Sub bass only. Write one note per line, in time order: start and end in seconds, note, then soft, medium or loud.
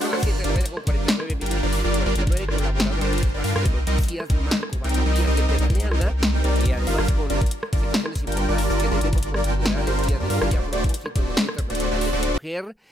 0.23 0.42 G1 loud
0.44 0.56 G1 loud
0.87 1.05 G1 loud
1.42 1.61 G1 loud
1.63 1.82 G1 loud
1.84 2.03 G1 loud
2.06 2.14 G1 loud
2.16 2.56 G1 loud
2.58 2.99 G1 loud
3.01 3.32 G1 loud
3.34 3.42 G1 loud
3.44 3.53 G2 loud
3.56 3.67 G2 medium
3.66 3.85 C2 medium
3.87 3.98 C2 loud
4.30 4.48 C2 loud
4.84 5.03 C2 loud
5.06 5.25 C2 loud
5.27 5.46 C2 loud
5.48 5.56 C2 loud
5.58 5.99 C2 loud
6.01 6.42 C2 loud
6.44 6.75 C2 loud
6.77 6.85 C2 loud
6.87 6.96 G1 loud
6.99 7.06 G1 loud
7.08 7.28 G1 loud
7.30 7.41 G1 loud
7.73 7.91 G1 loud
8.27 8.46 G1 loud
8.48 8.68 G1 loud
8.70 8.89 G1 medium
8.91 8.99 G1 loud
9.01 9.42 G1 loud
9.44 9.85 G1 loud
9.87 10.22 G1 loud
10.20 10.28 G2 loud
10.30 10.39 G2 loud
10.42 10.49 G1 loud
10.51 10.71 D1 loud
10.73 10.84 D1 loud
11.16 11.34 D1 loud
11.70 11.89 D1 loud
11.92 12.11 D1 loud
12.13 12.32 D1 loud
12.34 12.38 D1 loud